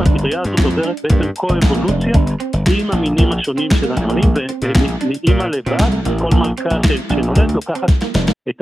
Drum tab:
HH |xxxxxxxxxxxxxxxx|xxxxxxxxxxxxxxxx|xxxxxxxxxxxxxxxx|xxxxxxxxxxxxxxxx|
CP |----x-------x---|----x-------x---|----x-------x---|----x-----------|
SD |----o-------o---|----o-------o---|----o-------o---|----o-------oooo|
BD |o---o---o---o---|o---o---o---o---|o---o---o---o---|o---o---o---o---|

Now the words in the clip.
הפטריה הזאת עוברת בעצם קו-אבולוציה עם המינים השונים של הנמלים, ומאימא לבת, כל מלכה שנולדת לוקחת את